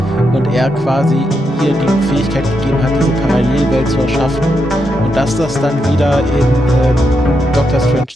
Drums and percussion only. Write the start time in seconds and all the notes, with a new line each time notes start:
1.31 high tom, shaker
1.45 shaker
1.59 shaker
1.74 high tom, shaker
1.88 shaker
2.02 shaker
2.16 high tom, shaker
2.30 shaker
2.45 shaker
2.59 high tom, shaker
2.87 shaker
3.01 high tom, shaker
3.15 shaker
3.29 shaker
3.43 high tom, shaker
3.58 shaker
3.72 shaker
3.86 high tom, shaker
4.00 shaker
4.14 shaker
4.28 high tom, shaker
4.42 shaker
4.57 shaker
4.71 high tom, shaker
4.85 shaker
5.13 high tom, shaker
5.27 shaker
5.41 shaker
5.55 high tom, shaker
5.70 shaker
5.84 shaker
5.98 high tom, shaker
6.12 shaker
6.26 shaker
6.41 high tom, shaker
6.55 shaker
6.69 shaker
6.83 high tom, shaker
6.97 shaker
7.11 shaker
7.26 high tom
7.40 shaker
7.54 shaker
7.68 high tom, shaker
7.82 shaker
7.96 shaker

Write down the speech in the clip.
und er quasi ihr die Fähigkeit gegeben hat, diese Parallelwelt zu erschaffen und dass das dann wieder in äh, Doctor Strange